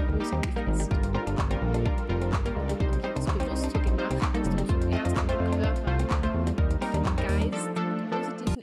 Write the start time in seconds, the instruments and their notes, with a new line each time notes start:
Already playing: analog polysynth G3 D#4 A#4, string machine A#3 D#4 G4
0.09 analog synth bass D2, muted clean electric guitar stroke
0.20 analog polysynth G3 D#4 G4
0.33 analog synth bass D#2, clean electric guitar C4
0.43 finger snap, kick
0.56 analog polysynth G3 D#4 A#4, clean electric guitar A#3
0.67 analog synth bass G#1, muted clean electric guitar stroke
0.80 clean electric guitar G3
0.91 analog synth bass G1, analog polysynth G3 F4 A#4, string machine G3 D4 F4 A4 A#4, kick
1.03 muted clean electric guitar stroke, closed hi-hat
1.14 analog polysynth G3 F4 A#4, clean electric guitar C4
1.27 analog synth bass G1, clean electric guitar D4, closed hi-hat
1.38 analog synth bass G1, kick, clap
1.50 analog polysynth G3 F4 A#4, clean electric guitar C4, closed hi-hat
1.62 analog synth bass A#1, muted clean electric guitar stroke
1.74 clean electric guitar D4, closed hi-hat
1.85 analog polysynth G3 F4 A#4, clean electric guitar D4, kick
1.98 muted clean electric guitar stroke, closed hi-hat
2.09 analog synth bass F1, analog polysynth G3 F4 A#4
2.22 clean electric guitar C4, closed hi-hat
2.33 analog synth bass G1, kick, clap
2.45 analog polysynth G3 F4 A#4, clean electric guitar A#3, closed hi-hat
2.56 analog synth bass C#2, muted clean electric guitar stroke
2.69 clean electric guitar G3, closed hi-hat
2.80 analog synth bass C2, analog polysynth G3 D#4 C5, string machine C4 D#4, kick
2.93 muted clean electric guitar stroke, closed hi-hat
3.03 analog polysynth G3 D#4 C5, clean electric guitar C4
3.16 analog synth bass C2, clean electric guitar D4, closed hi-hat
3.27 analog synth bass D2, kick, clap
3.39 analog polysynth G3 D#4 C5, clean electric guitar C4, closed hi-hat
3.51 analog synth bass C2, muted clean electric guitar stroke
3.64 clean electric guitar D4, closed hi-hat
3.74 analog polysynth G3 D#4 C5, clean electric guitar D4, kick
3.87 analog synth bass A#1, muted clean electric guitar stroke, closed hi-hat
3.98 analog polysynth G3 D#4 C5
4.10 analog synth bass C2, clean electric guitar C4, closed hi-hat
4.22 kick, clap
4.34 analog polysynth G3 D#4 A4, clean electric guitar A#3, closed hi-hat
4.45 analog synth bass F#1, muted clean electric guitar stroke
4.58 clean electric guitar G3, closed hi-hat
4.69 analog synth bass F2, analog polysynth A3 F4 C5, string machine A3 F4, kick
4.82 muted clean electric guitar stroke, closed hi-hat
4.93 analog polysynth A3 F4 D#5, clean electric guitar C4
5.05 analog synth bass F2, clean electric guitar D4, closed hi-hat
5.16 analog synth bass F2, kick, clap
5.29 analog polysynth A3 F4 C5, clean electric guitar C4, closed hi-hat
5.40 analog synth bass F2, muted clean electric guitar stroke
5.53 clean electric guitar D4, closed hi-hat
5.63 analog polysynth A3 F4 C5, clean electric guitar D4, kick
5.76 muted clean electric guitar stroke, closed hi-hat
5.87 analog synth bass C2, analog polysynth A3 F4 C5
5.99 clean electric guitar C4, closed hi-hat
6.10 analog synth bass D2, kick, clap
6.23 analog polysynth A3 F4 C5, clean electric guitar A3, closed hi-hat
6.34 analog synth bass E2, muted clean electric guitar stroke
6.47 clean electric guitar G3, closed hi-hat
6.58 analog synth bass D#2, analog polysynth G3 D#4 A#4, string machine G3 A#3 D#4, kick
6.71 muted clean electric guitar stroke, closed hi-hat
6.81 analog polysynth G3 D#4 A#4, clean electric guitar C4, open hi-hat
6.94 analog synth bass D#2, clean electric guitar D4, closed hi-hat
7.05 analog synth bass F2, kick, clap
7.18 analog polysynth G3 D#4 A#4, clean electric guitar C4, closed hi-hat
7.29 analog synth bass D#2, muted clean electric guitar stroke, open hi-hat
7.41 clean electric guitar D4, closed hi-hat
7.52 analog polysynth F3 D4 A4, string machine F3 A3 D4
7.76 analog polysynth F3 D4 A4
8.12 analog polysynth F3 D4 A4
8.47 analog synth bass G1, synth pluck F3, analog polysynth G3 F4 A#4, string machine G3 D4 F4 A#4 A5, kick, closed hi-hat, crash